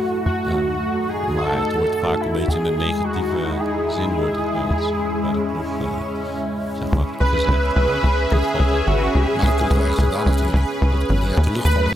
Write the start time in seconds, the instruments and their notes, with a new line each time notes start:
Already playing: analog synth bass F#2, analog synth pad A3 E4 F#4, analog synth lead F#4
0.25 analog synth bass F#2, analog synth pad D#4, analog synth lead F#4
1.09 analog synth lead G#4
1.37 analog synth lead A4
2.20 analog synth lead E4
2.48 analog synth bass E2, analog synth pad G#3 D#4 E4, analog synth lead G#4
3.04 analog synth lead F#4
3.60 analog synth lead G#4
4.70 analog synth bass E2, analog synth pad C#4
6.92 analog synth bass C#2, analog synth pad C#4 G#4 B4 E5
7.20 analog synth bass C#2, analog synth lead B4
7.48 analog synth bass C#2
7.76 analog synth bass C#2, analog synth lead B4
8.03 analog synth bass C#2
8.31 analog synth bass C#2, analog synth lead G#4
8.59 analog synth bass C#2
8.87 analog synth bass G#1, analog synth lead F#4
9.14 analog synth bass C#2, analog synth lead G#4
9.42 analog synth bass C#2
9.70 analog synth bass C#2
9.98 analog synth bass C#2
10.26 analog synth bass C#2
10.53 analog synth bass C#2
10.81 analog synth bass C#2
11.09 analog synth bass G#1
11.37 analog synth bass D#2, analog synth pad A3 D#4
11.64 analog synth bass D#2, analog synth lead B4